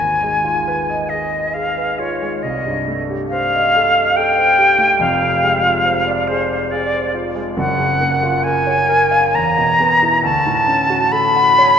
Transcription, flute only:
Already playing: G#5
1.09 D#5
1.54 F5
1.99 C#5
2.43 D#5
3.29 F5
4.17 G5
5.00 F5
6.28 C5
6.71 D5
7.57 F#5
8.44 G#5
9.35 A#5
10.24 A5
11.12 B5

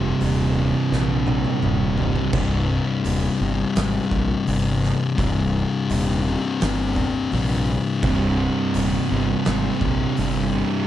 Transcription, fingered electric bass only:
Already playing: F1
0.21 D#1
0.92 A#1
1.63 D#1
2.33 C1
3.05 D#1
3.40 G1
3.76 G#1
4.12 A#1
4.48 G1
5.19 C1
5.90 D#1
6.62 G1
7.33 A#1
8.03 C1
8.75 D#1
9.11 G1
9.47 G#1
9.81 A#1
10.18 G1

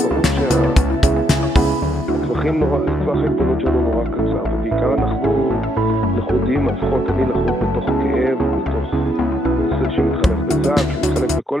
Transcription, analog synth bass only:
0.11 C#2
0.24 C#2
0.50 C#2
0.77 C#2
1.03 C#2
1.29 C#2
1.56 C#2
1.82 D2
2.08 D2
2.35 D2
2.61 D2
2.87 D2
3.14 C#2
3.40 D2
3.66 D2
3.92 A1
4.19 A1
4.45 A1
4.71 A1
4.98 A1
5.24 G#1
5.50 A1
5.77 A1
6.03 F#1
6.29 F#1
6.56 F#1
6.82 F#1
7.08 F#1
7.35 E1
7.61 F#1
7.87 C#2
8.40 C#2
8.66 C#2
8.92 C#2
9.19 C#2
9.45 B1
9.71 C#2
9.98 C#2
10.24 D2
10.50 D2
10.77 D2
11.03 D2
11.29 D2

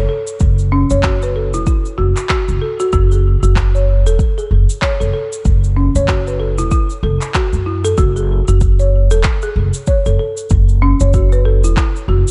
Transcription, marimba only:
0.09 A4
0.72 C#4
0.91 C#5
1.04 F#4
1.23 B4
1.36 A4
1.54 E4
1.67 E4
1.98 F#4
2.30 F#4
2.62 A4
2.80 F#4
2.93 F#4
3.12 G#4
3.43 F#4
3.75 C#5
4.07 A4
4.38 G#4
4.82 C#5
5.00 A4
5.14 A4
5.77 C#4
5.96 C#5
6.08 F#4
6.27 B4
6.40 A4
6.58 E4
6.72 E4
7.03 A4
7.34 F#4
7.66 E4
7.85 A4
7.98 F#4
8.16 G#4
8.48 F#4
8.79 C#5
9.11 A4
9.43 G#4
9.88 C#5
10.06 A4
10.19 A4
10.82 C#4
11.01 C#5
11.14 F#4
11.32 B4
11.45 A4
11.64 E4
11.77 E4
12.09 F#4

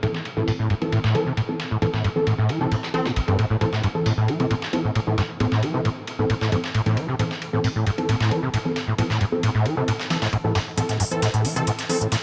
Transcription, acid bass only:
0.03 A2
0.37 A2
0.48 A2
0.59 A2
0.70 G2
0.92 A2
1.04 A2
1.15 E3
1.26 C3
1.37 A2
1.71 A2
1.82 A2
1.94 A2
2.04 G2
2.27 A2
2.38 A2
2.49 E3
2.61 C3
2.72 A2
2.94 C4
3.06 A2
3.16 A1
3.28 G2
3.39 A2
3.50 A2
3.61 A2
3.73 A2
3.84 G2
4.06 A2
4.17 A2
4.28 E3
4.40 C3
4.51 A2
4.85 A2
4.95 A2
5.07 A2
5.18 G2
5.40 A2
5.52 A2
5.63 E3
5.74 C3
5.85 A2
6.19 A2
6.30 A2
6.41 A2
6.52 G2
6.75 A2
6.86 A2
6.97 E3
7.08 C3
7.19 A2
7.53 A2
7.64 A2
7.76 A2
7.86 G2
8.09 A2
8.20 A2
8.31 E3
8.43 C3
8.54 A2
8.88 A2
8.98 A2
9.10 A2
9.21 G2
9.43 A2
9.55 A2
9.66 E3
9.77 C3
9.88 A2
10.22 A2
10.33 A2
10.44 A2
10.55 G2
10.78 A2
10.89 A2
11.00 G2
11.22 A2
11.34 A2
11.45 E3
11.56 C3
11.67 A2
12.01 A2
12.12 A2

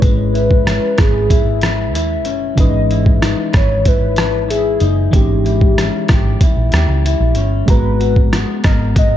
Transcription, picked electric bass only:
0.02 G#1
0.99 G#1
1.93 D#2
2.25 F#1
2.58 G#1
3.54 G#1
4.81 F#1
5.13 G#1
6.10 G#1
6.56 A#1
6.72 D#2
6.88 C#2
7.20 A#1
7.36 G1
7.68 G#1
8.65 G#1

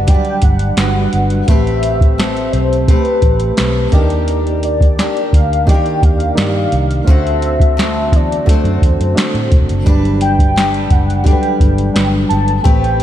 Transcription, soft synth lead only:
0.08 G5
0.43 F#5
1.48 E5
2.52 C5
2.88 B4
4.64 D5
5.34 F5
5.70 G5
6.04 F5
7.10 E5
8.16 D5
8.50 C5
10.21 G5
10.91 F#5
11.25 G5
11.94 G5
12.29 A5
12.63 G5

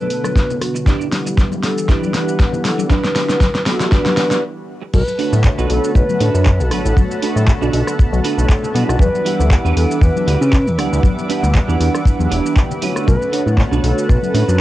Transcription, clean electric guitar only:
Already playing: B3 D4 A4
0.75 muted clean electric guitar stroke
0.86 D4 E4 G4
1.25 muted clean electric guitar stroke
1.37 muted clean electric guitar stroke
1.63 muted clean electric guitar stroke
1.88 D4 E4 G4
2.78 muted clean electric guitar stroke
2.90 D4 E4 G4
3.29 muted clean electric guitar stroke
3.41 muted clean electric guitar stroke
3.66 muted clean electric guitar stroke
3.91 D4 E4 G4
4.81 muted clean electric guitar stroke
5.18 D4 F#4 A4 B4
5.58 D4 F#4 A4 B4
6.20 D4 F#4 A4 B4
6.71 D4 F#4 A4 B4
7.22 D4 F#4 A4 B4
7.61 D4 F#4 A4 D5
8.24 D4 F#4 A4 B4
8.74 D4 F#4 A4 B4
9.25 D4 E4 G4 B4
9.65 D4 E4 G4 B4
10.27 D4 E4 G4 B4
10.78 D4 E4 G4 D5
11.29 D4 E4 G4 B4
11.55 muted clean electric guitar stroke
11.68 D4 E4 G4 D5
12.30 D4 E4 G4 D5
12.81 D4 E4 G4 B4
13.32 D4 F#4 A4 B4
13.71 D4 F#4 A4 B4
14.34 D4 F#4 A4 B4

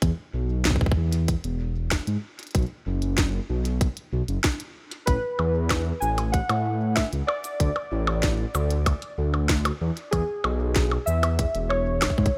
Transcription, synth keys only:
5.06 B4
6.00 G#5
6.32 F#5
6.95 E5
7.27 D5
10.11 G#4
11.06 E5
11.69 C#5

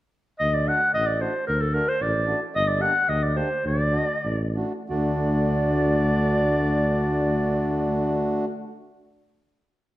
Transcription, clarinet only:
0.39 D#5
0.55 D5
0.68 F#5
0.94 D#5
1.07 D5
1.21 C5
1.47 A#4
1.61 A4
1.74 A#4
1.88 C5
2.02 D5
2.55 D#5
2.68 D5
2.81 F#5
3.09 D#5
3.23 D5
3.37 C5
3.67 D5
4.89 D5

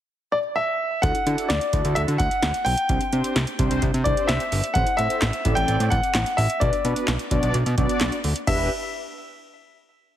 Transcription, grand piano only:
0.32 D5
0.56 E5
1.02 F#5
1.49 D5
1.95 E5
2.18 F#5
2.65 G5
4.04 D5
4.27 E5
4.74 F#5
4.97 E5
5.55 G5
5.90 F#5
6.37 E5
6.60 D5
8.47 E5

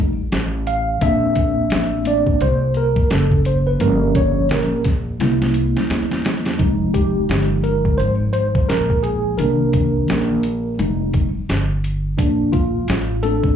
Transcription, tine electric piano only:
Already playing: G3 A3 D#4
0.67 F5
1.02 A#3 C4 D4 E5
2.06 A3 C4 D4 D5
2.42 C5
2.77 A#4
3.12 A4
3.46 C5
3.67 B4
3.79 F3 A#3 C#4 A#4
4.16 C#5
4.51 A#4
5.19 G3 A#3 E4
6.59 F3 G#3 D#4
6.94 G4
7.64 A#4
7.98 C5
8.33 C5
8.69 A#4
9.03 G#4
9.38 D#3 A#3 D4 A#4
10.78 G3 A3 D#4
12.18 D4
12.52 F4
13.23 A3 C4 D4 A4

